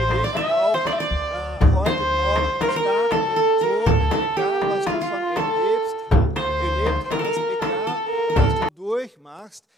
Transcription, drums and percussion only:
0.09 darbuka tek, frame drum
0.35 darbuka tek, frame drum
0.61 darbuka ka
0.85 darbuka tek, frame drum
1.61 frame drum, darbuka dum
1.86 darbuka tek, frame drum
2.12 darbuka ka
2.36 darbuka tek, frame drum
2.61 darbuka tek, frame drum
3.11 darbuka tek, frame drum
3.61 darbuka ka
3.86 darbuka dum, frame drum
4.11 darbuka tek, frame drum
4.37 darbuka ka
4.62 darbuka tek, frame drum
4.86 darbuka tek, frame drum
5.36 darbuka tek, frame drum
5.87 darbuka ka
6.11 darbuka dum, frame drum
6.36 darbuka tek
6.61 darbuka ka
6.86 darbuka tek, frame drum
7.11 darbuka tek, frame drum
7.61 darbuka tek, frame drum
8.13 darbuka ka
8.36 frame drum, darbuka dum
8.61 darbuka tek, frame drum

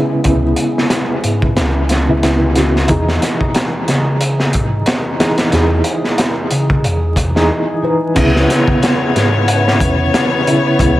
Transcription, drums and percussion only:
0.24 kick, closed hi-hat
0.56 closed hi-hat
0.78 snare
0.90 snare, closed hi-hat
1.24 closed hi-hat
1.42 kick
1.57 snare, closed hi-hat
1.89 snare, closed hi-hat
2.23 snare, closed hi-hat
2.55 snare, closed hi-hat
2.76 snare
2.88 kick, closed hi-hat
3.08 snare
3.22 snare, closed hi-hat
3.41 kick
3.54 snare, closed hi-hat
3.88 snare, closed hi-hat
4.21 closed hi-hat
4.40 snare
4.53 kick, closed hi-hat
4.86 snare, closed hi-hat
5.20 snare, closed hi-hat
5.38 snare, closed hi-hat
5.52 snare, closed hi-hat
5.84 closed hi-hat
6.04 snare
6.18 snare, closed hi-hat
6.50 closed hi-hat
6.70 kick
6.84 closed hi-hat
7.16 kick, closed hi-hat
7.36 snare
8.16 kick, closed hi-hat, crash
8.36 snare
8.50 snare, closed hi-hat
8.68 kick
8.83 snare, closed hi-hat
9.16 snare, closed hi-hat
9.48 closed hi-hat
9.68 snare
9.80 kick, closed hi-hat
10.14 snare, closed hi-hat
10.47 closed hi-hat
10.79 kick, closed hi-hat

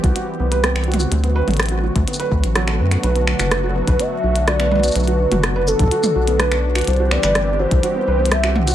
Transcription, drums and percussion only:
0.04 kick, closed hi-hat
0.16 closed hi-hat
0.52 closed hi-hat
0.64 cross-stick, closed hi-hat
0.76 finger snap, closed hi-hat
0.84 closed hi-hat
0.92 closed hi-hat
0.94 closed hi-hat, mid tom
1.00 shaker
1.12 closed hi-hat
1.24 closed hi-hat
1.48 closed hi-hat, mid tom
1.51 closed hi-hat
1.54 closed hi-hat
1.57 cross-stick, closed hi-hat
1.60 closed hi-hat
1.63 closed hi-hat
1.66 closed hi-hat
1.69 closed hi-hat
1.96 kick, closed hi-hat
2.08 closed hi-hat
2.14 shaker
2.20 closed hi-hat
2.32 kick
2.44 closed hi-hat
2.56 cross-stick, closed hi-hat
2.68 finger snap, closed hi-hat
2.91 finger snap, closed hi-hat
3.04 closed hi-hat
3.16 closed hi-hat
3.27 finger snap
3.39 finger snap, closed hi-hat, shaker
3.51 cross-stick, closed hi-hat
3.88 kick, closed hi-hat
4.00 closed hi-hat
4.36 closed hi-hat
4.48 cross-stick, closed hi-hat
4.60 finger snap, closed hi-hat
4.72 mid tom
4.76 mid tom
4.80 mid tom
4.84 closed hi-hat, shaker
4.88 shaker
4.92 closed hi-hat, shaker
4.96 shaker
5.00 shaker
5.04 shaker
5.08 closed hi-hat
5.32 closed hi-hat, mid tom
5.44 cross-stick, closed hi-hat
5.68 shaker
5.79 kick, closed hi-hat
5.84 kick
5.88 kick, closed hi-hat
6.03 mid tom, shaker
6.28 closed hi-hat
6.40 cross-stick, closed hi-hat
6.52 finger snap, closed hi-hat
6.75 finger snap, closed hi-hat
6.79 closed hi-hat
6.81 closed hi-hat
6.84 closed hi-hat
6.87 closed hi-hat
6.93 closed hi-hat
6.96 closed hi-hat
7.11 finger snap
7.23 finger snap, closed hi-hat, shaker
7.35 cross-stick, closed hi-hat
7.71 kick, closed hi-hat
7.83 closed hi-hat
8.26 closed hi-hat
8.32 cross-stick, closed hi-hat
8.44 finger snap, closed hi-hat
8.56 mid tom
8.68 closed hi-hat, shaker
8.70 shaker

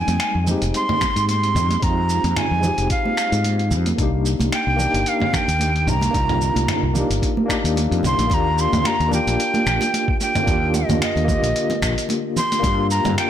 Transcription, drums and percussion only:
0.08 closed hi-hat, high conga, cabasa
0.20 finger snap, closed hi-hat, cabasa
0.47 high conga, low conga, cabasa
0.62 closed hi-hat, cabasa
0.74 closed hi-hat, cabasa
0.89 mid tom, high conga
1.01 finger snap, kick, low conga, cabasa
1.16 closed hi-hat, cabasa
1.28 closed hi-hat, high conga, cabasa
1.44 closed hi-hat
1.56 mid tom, cabasa
1.71 closed hi-hat, high conga, cabasa
1.82 kick, closed hi-hat, cabasa
2.09 cabasa
2.24 closed hi-hat, high conga, cabasa
2.37 finger snap, closed hi-hat, mid tom, cabasa
2.63 low conga, cabasa
2.78 closed hi-hat, cabasa
2.90 kick, closed hi-hat, cabasa
3.06 high conga
3.17 finger snap, cabasa
3.32 closed hi-hat, cabasa
3.44 closed hi-hat, high conga, cabasa
3.59 closed hi-hat
3.71 low conga, cabasa
3.86 closed hi-hat, high conga, cabasa
3.98 kick, closed hi-hat, cabasa
4.26 cabasa
4.40 closed hi-hat, high conga, cabasa
4.52 finger snap, closed hi-hat, cabasa
4.79 low conga, cabasa
4.94 closed hi-hat, cabasa
5.06 closed hi-hat, cabasa
5.20 mid tom, high conga
5.33 finger snap, kick, low conga, cabasa
5.49 closed hi-hat, cabasa
5.59 closed hi-hat, high conga, cabasa
5.76 closed hi-hat
5.88 mid tom, cabasa
6.01 closed hi-hat, high conga, cabasa
6.14 kick, closed hi-hat, cabasa
6.29 closed hi-hat, mid tom
6.41 cabasa
6.56 closed hi-hat, high conga, cabasa
6.68 finger snap, closed hi-hat, mid tom, cabasa
6.95 high conga, low conga, cabasa
7.11 closed hi-hat, cabasa
7.22 kick, closed hi-hat, cabasa
7.37 high conga
7.49 finger snap, kick, cabasa
7.65 closed hi-hat, cabasa
7.76 closed hi-hat, high conga, cabasa
7.92 closed hi-hat
8.03 mid tom, low conga, cabasa
8.18 closed hi-hat, high conga, cabasa
8.30 kick, closed hi-hat, muted conga, cabasa
8.58 cabasa
8.73 closed hi-hat, mid tom, high conga, cabasa
8.85 finger snap, closed hi-hat, muted conga, cabasa
9.01 closed hi-hat
9.12 low conga, cabasa
9.27 closed hi-hat, muted conga, cabasa
9.40 closed hi-hat, cabasa
9.54 closed hi-hat, high conga
9.66 finger snap, low conga, cabasa
9.81 closed hi-hat, muted conga, cabasa
9.94 closed hi-hat, high conga, cabasa
10.08 kick
10.21 muted conga, cabasa
10.35 closed hi-hat, mid tom, high conga, cabasa
10.47 kick, closed hi-hat, cabasa
10.74 muted conga, cabasa
10.89 closed hi-hat, mid tom, high conga, cabasa
11.02 finger snap, closed hi-hat, cabasa
11.16 closed hi-hat, muted conga
11.28 kick, high conga, low conga, cabasa
11.44 closed hi-hat, cabasa
11.56 closed hi-hat, cabasa
11.70 closed hi-hat, muted conga, high conga
11.82 finger snap, kick, cabasa
11.98 closed hi-hat, cabasa
12.09 closed hi-hat, muted conga, high conga, cabasa
12.37 low conga, cabasa
12.52 closed hi-hat, high conga, cabasa
12.63 kick, closed hi-hat, muted conga, cabasa
12.91 cabasa
13.05 closed hi-hat, mid tom, muted conga, high conga, cabasa
13.18 finger snap, closed hi-hat, cabasa

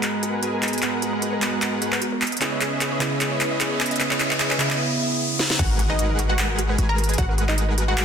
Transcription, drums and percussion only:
0.03 clap, closed hi-hat
0.23 closed hi-hat
0.43 closed hi-hat
0.62 clap, closed hi-hat
0.68 closed hi-hat
0.73 closed hi-hat
0.78 closed hi-hat
0.82 clap, closed hi-hat
1.02 closed hi-hat
1.22 closed hi-hat
1.42 clap, closed hi-hat
1.62 clap, closed hi-hat
1.82 closed hi-hat
1.92 clap
2.02 closed hi-hat
2.22 clap, closed hi-hat
2.27 closed hi-hat
2.32 closed hi-hat
2.37 closed hi-hat
2.41 clap, closed hi-hat
2.61 clap, closed hi-hat
2.81 clap, closed hi-hat
3.01 clap, closed hi-hat
3.21 clap, closed hi-hat
3.41 clap, closed hi-hat
3.61 clap, closed hi-hat
3.80 clap, closed hi-hat
3.86 closed hi-hat
3.91 closed hi-hat
3.96 closed hi-hat
4.00 clap, closed hi-hat
4.11 clap
4.20 clap, closed hi-hat
4.31 clap
4.40 clap, closed hi-hat
4.51 clap
4.60 clap, closed hi-hat
4.70 clap
5.39 snare
5.50 snare
5.59 kick, closed hi-hat, crash
5.79 closed hi-hat
5.99 closed hi-hat
6.19 closed hi-hat
6.39 clap, closed hi-hat
6.59 closed hi-hat
6.78 closed hi-hat
6.98 closed hi-hat
7.04 closed hi-hat
7.09 closed hi-hat
7.14 closed hi-hat
7.18 kick, closed hi-hat
7.38 closed hi-hat
7.49 clap
7.58 closed hi-hat
7.78 closed hi-hat
7.98 clap, closed hi-hat

